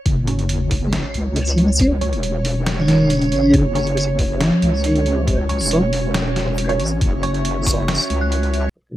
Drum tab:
HH |x-xxx-o-x-x-xxx-|x-xxx-o-x-x-xxx-|x-xxx-o-x-x-xxx-|x-xxx-o-x-x-xxx-|
SD |--------o-------|--------o-o-----|--------o-------|--------o-o-----|
BD |o-----o---------|o---------------|o-----o---------|o---------------|

HH |x-xxx-o-x-x-xxx-|
SD |--------o-------|
BD |o-----o---------|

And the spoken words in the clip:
Y así nació. Y en un principio así como que, ah, sí, no, bueno, son of Kaiser, no, sons. Porque